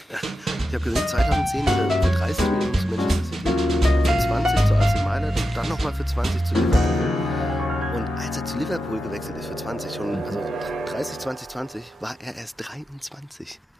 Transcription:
0.23 snare
0.47 snare
0.59 upright bass D#2, brush sweep, kick, snare
0.95 upright bass F2, grand piano D#5, kick, snare, hi-hat pedal
1.18 grand piano F5, kick, snare
1.31 upright bass E2, grand piano G5, brush sweep, kick, snare
1.42 upright bass C#2
1.55 upright bass A#1
1.66 upright bass G2, grand piano G3 A#3 C#4 F#4 F#5, kick, snare, hi-hat pedal
1.89 grand piano E5, snare
2.02 upright bass F2, grand piano C#5, brush sweep, kick, snare
2.38 upright bass D#2, grand piano G#3 B3 D#4 G4, kick, snare, hi-hat pedal
2.60 snare
2.73 upright bass F#2, brush sweep, kick, snare
2.98 grand piano G#3 C#4 D4 F#4
3.09 upright bass E2, kick, snare, hi-hat pedal
3.32 snare
3.45 upright bass D#2, grand piano F#3 A#3 C#4 F4, brush sweep, kick, snare
3.57 snare
3.69 snare
3.81 upright bass C#2, grand piano D#5, kick, snare, hi-hat pedal
4.05 grand piano F5, snare, ride
4.18 upright bass A#1, brush sweep
4.45 grand piano F#5
4.56 upright bass G#1, grand piano D#5, kick, snare, hi-hat pedal
4.80 grand piano F5, snare
4.95 upright bass F#1, brush sweep, kick, snare
5.36 upright bass A#1, kick, snare, hi-hat pedal
5.63 snare
5.78 upright bass C#2, brush sweep, kick, snare
6.24 upright bass F2, kick, snare, hi-hat pedal
6.55 grand piano D#2 F3 F#3 A#3 C#4, snare
6.72 grand piano D#2 C#3 F#3 D#4 F#5, upright bass D#2, kick, crash
7.05 cymbal swell
7.25 grand piano G#4
7.32 grand piano C#5
7.40 grand piano F5
7.49 grand piano G#5
7.59 grand piano C#6
7.70 grand piano F6
7.82 grand piano G#6

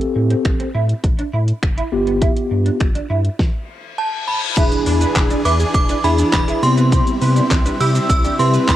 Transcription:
Already playing: tine electric piano C4 G4 A4
0.01 closed hi-hat
0.16 sub bass A2, muted clean electric guitar stroke
0.30 clean electric guitar C4, closed hi-hat
0.45 sub bass A1, finger snap, muted clean electric guitar stroke, kick, closed hi-hat
0.60 clean electric guitar C4, closed hi-hat
0.75 sub bass A2, clean electric guitar E4
0.89 closed hi-hat
1.04 sub bass A1, muted clean electric guitar stroke, kick, closed hi-hat
1.19 clean electric guitar D4, closed hi-hat
1.33 sub bass A2, clean electric guitar E4
1.48 closed hi-hat
1.63 sub bass F#1, finger snap, kick, closed hi-hat
1.77 clean electric guitar E4, closed hi-hat
1.92 sub bass G1, tine electric piano B3 F4 G4, muted clean electric guitar stroke
2.07 clean electric guitar B3, closed hi-hat
2.22 clean electric guitar E4, kick, closed hi-hat
2.37 closed hi-hat
2.51 sub bass G2, muted clean electric guitar stroke
2.66 clean electric guitar D4, closed hi-hat
2.80 sub bass G1, finger snap, muted clean electric guitar stroke, kick, closed hi-hat
2.95 clean electric guitar D4, closed hi-hat
3.10 sub bass G2, clean electric guitar E4
3.25 closed hi-hat
3.39 kick, snare, reverse cymbal
3.98 synth bell A5
4.28 synth bell B5
4.57 sub bass E1, supersaw synth E3 D4 G#4, tine electric piano D4 E4 G#4, clean electric guitar E4, synth pluck B4, kick, closed hi-hat, crash, impact, shaker
4.72 closed hi-hat, shaker
4.86 sub bass E2, synth pluck D4, muted clean electric guitar stroke, open hi-hat, shaker
5.01 clean electric guitar D4, synth pluck B4, closed hi-hat, shaker
5.16 sub bass E1, synth pluck G#4, muted clean electric guitar stroke, kick, snare, clap, closed hi-hat, shaker
5.31 clean electric guitar D4, closed hi-hat, shaker
5.45 sub bass E2, clean electric guitar E4, synth pluck B4, synth bell D6, open hi-hat, shaker
5.60 synth pluck G#4, closed hi-hat, shaker
5.74 sub bass E1, synth bell D6, muted clean electric guitar stroke, kick, closed hi-hat, shaker
5.89 clean electric guitar D4, synth pluck B4, closed hi-hat, shaker
6.04 sub bass E2, tine electric piano D4 E4 G#4, clean electric guitar E4, synth pluck G#4, synth bell B5, open hi-hat, shaker
6.18 synth pluck D4, closed hi-hat, shaker
6.33 sub bass E1, synth pluck B4, synth bell B5, kick, snare, clap, closed hi-hat, shaker
6.48 clean electric guitar E4, synth pluck G#4, closed hi-hat, shaker
6.63 sub bass C3, supersaw synth C3 G3 E4, tine electric piano B3 C4 E4, synth bell C6, muted clean electric guitar stroke, open hi-hat, shaker
6.77 clean electric guitar B3, synth pluck B4, closed hi-hat, shaker
6.92 clean electric guitar C4, synth pluck G4, kick, closed hi-hat, shaker
7.07 closed hi-hat, shaker
7.21 sub bass C3, synth pluck B4, muted clean electric guitar stroke, open hi-hat, shaker
7.36 clean electric guitar D4, closed hi-hat, shaker
7.51 sub bass C2, synth pluck C4, muted clean electric guitar stroke, kick, snare, clap, closed hi-hat, shaker
7.66 clean electric guitar D4, synth pluck B4, closed hi-hat, shaker
7.80 sub bass C3, clean electric guitar E4, synth pluck G4, synth bell E6, open hi-hat, shaker
7.95 synth pluck C4, closed hi-hat, shaker
8.10 sub bass C2, synth bell E6, muted clean electric guitar stroke, kick, closed hi-hat, shaker
8.25 clean electric guitar D4, synth pluck G4, closed hi-hat, shaker
8.39 sub bass C3, tine electric piano C4 E4 B4, synth pluck C4, clean electric guitar E4, synth bell C6, open hi-hat, shaker
8.54 synth pluck B4, closed hi-hat, shaker
8.68 sub bass C2, synth bell B5, kick, snare, clap, closed hi-hat, shaker

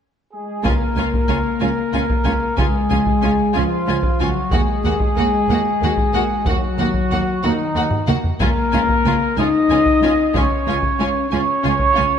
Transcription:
0.32 french horn section G#3, trumpet section G#4
0.64 cello section C#2, double bass section C#2, french horn section A#3, viola section C#4, violin section F4 G#5, trumpet section A#4, taiko
0.96 double bass section C#2, cello section C#2, viola section C#4, violin section F4 G#5
1.14 taiko
1.28 double bass section C#2, cello section C#2, viola section C#4, violin section F4 G#5
1.60 double bass section C#2, cello section C#2, viola section C#4, violin section F4 G#5
1.93 double bass section C#2, cello section C#2, viola section C#4, violin section F4 G#5
2.10 taiko
2.24 double bass section C#2, cello section C#2, viola section C#4, violin section F4 G#5
2.57 double bass section C#2, cello section C#2, viola section C#4, violin section F4 G#5, trumpet section G#4, taiko
2.61 french horn section G#3
2.90 double bass section C#2, cello section C#2, viola section C#4, violin section F4 G#5
3.06 taiko
3.22 double bass section C#2, cello section C#2, viola section C#4, violin section F4 G#5
3.55 double bass section C#2, cello section C#2, french horn section F3, viola section C#4, violin section F4 G#5, trumpet section F4
3.87 double bass section C#2, cello section C#2, viola section C#4, violin section F4 G#5
4.03 taiko
4.20 double bass section C#2, cello section C#2, french horn section F#3, viola section C#4, violin section F4 G#5, trumpet section F#4
4.51 double bass section D#2, cello section D#2, french horn section G#3, viola section A#3, violin section F#4 F#5, trumpet section G#4, taiko
4.84 double bass section D#2, cello section D#2, viola section A#3, violin section F#4 F#5
5.00 taiko
5.16 double bass section D#2, cello section D#2, viola section A#3, violin section F#4 F#5
5.48 double bass section D#2, cello section D#2, viola section A#3, violin section F#5
5.53 violin section F#4
5.81 double bass section D#2, cello section D#2, viola section A#3, violin section F#4 F#5
5.97 taiko
6.13 double bass section D#2, cello section D#2, viola section A#3, violin section F#4 F#5
6.45 double bass section D#2, cello section D#2, french horn section F#3, viola section A#3, trumpet section F#4, violin section F#5, taiko
6.49 violin section F#4
6.78 double bass section D#2, cello section D#2, viola section A#3, violin section F#4 F#5
6.94 taiko
7.10 double bass section D#2, cello section D#2, viola section A#3, violin section F#4 F#5
7.43 double bass section D#2, cello section D#2, french horn section D#3, viola section A#3, trumpet section D#4, violin section F#4 F#5
7.75 double bass section D#2, cello section D#2, viola section A#3, violin section F#4 F#5
7.91 taiko low-mid
8.07 double bass section D#2, cello section D#2, viola section A#3, violin section F#4 F#5, taiko mid
8.24 taiko low
8.39 double bass section C#2, cello section C#2, french horn section A#3, viola section C#4, violin section F4 G#5, trumpet section A#4, taiko
8.72 double bass section C#2, cello section C#2, viola section C#4, violin section F4 G#5
8.89 taiko
9.05 double bass section C#2, cello section C#2, viola section C#4, violin section F4 G#5
9.37 double bass section C#2, cello section C#2, viola section C#4, french horn section D#4, violin section F4 G#5, trumpet section D#5
9.69 double bass section C#2, cello section C#2, viola section C#4, violin section F4 G#5
9.86 taiko
10.02 double bass section C#2, cello section C#2, viola section C#4, violin section F4 G#5
10.34 double bass section C#2, cello section C#2, viola section C#4, french horn section C#4, violin section F4 G#5, trumpet section C#5, taiko
10.67 double bass section C#2, cello section C#2, viola section C#4, violin section F4 G#5
10.82 taiko
10.99 double bass section C#2, cello section C#2, viola section C#4, violin section F4 G#5
11.30 double bass section C#2, cello section C#2, french horn section C#4, viola section C#4, violin section F4 G#5, trumpet section C#5
11.63 double bass section C#2, cello section C#2, viola section C#4, violin section F4 G#5
11.79 taiko
11.94 double bass section C#2, cello section C#2, viola section C#4, violin section F4 G#5

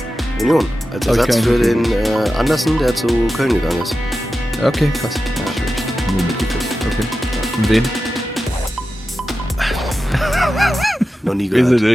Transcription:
Already playing: analog synth pad C3 D4 E4, cello B3
0.19 cello C4, kick, snare
0.40 closed hi-hat
0.50 low woodblock
0.60 kick, snare
0.81 closed hi-hat
1.02 kick, snare
1.22 cello A3, closed hi-hat
1.43 kick, snare
1.64 closed hi-hat
1.84 analog synth pad B2 G4, cello B3, kick, snare, riser
2.05 snare, closed hi-hat
2.16 low woodblock
2.26 cello B3, kick, snare
2.47 snare, open hi-hat
2.67 cello B3, kick, snare
2.78 low woodblock
2.88 snare, closed hi-hat
3.09 cello B3, kick, snare
3.29 snare, open hi-hat
3.50 cello B3, kick, snare
3.71 snare, closed hi-hat
3.81 low woodblock
3.91 cello B3, kick, snare
4.12 snare, open hi-hat
4.33 cello B3, kick, snare
4.53 snare, closed hi-hat
4.74 cello B3, kick, snare
4.95 snare, open hi-hat
5.15 analog synth pad C3 A3 E4 A4, cello B3, kick, snare
5.26 snare
5.36 snare, closed hi-hat
5.47 snare, low woodblock
5.57 cello B3, kick, snare
5.67 snare
5.78 snare, open hi-hat
5.88 snare
5.98 cello B3, kick, snare
6.09 snare, low woodblock
6.19 snare, closed hi-hat
6.29 snare
6.40 cello B3, kick, snare
6.50 snare
6.60 snare, open hi-hat
6.71 snare
6.81 cello B3, kick, snare
6.91 snare
7.02 cello B3, snare, closed hi-hat
7.12 snare, closed hi-hat, low woodblock
7.22 cello B3, kick, snare
7.33 snare
7.43 cello B3, snare, open hi-hat
7.54 snare, low woodblock
7.64 cello B3, kick, snare
7.74 snare
7.84 cello B3, snare, closed hi-hat
7.95 snare
8.05 snare
8.16 snare
8.36 snare
8.47 wobble bass E1, analog synth pad E3 G3 B3 G4, kick, crash, sub drop
8.67 closed hi-hat
8.78 low woodblock
9.09 open hi-hat
9.19 low woodblock
9.29 detuned saw bass F#1, snare, clap
9.40 low woodblock
9.50 kick, closed hi-hat
9.71 wobble bass B1
9.91 detuned saw bass F#1, kick, open hi-hat
10.12 kick
10.33 detuned saw bass E1, closed hi-hat
10.43 detuned saw bass B1, low woodblock
10.74 open hi-hat

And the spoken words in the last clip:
Union. Als Ersatz für den äh, Andersen, der zu Köln gegangen ist. Okay, krass. Hab Ja. ich, hab ich null mitgekriegt. Okay. Ja. Und wen? Noch nie Wir sind gehört.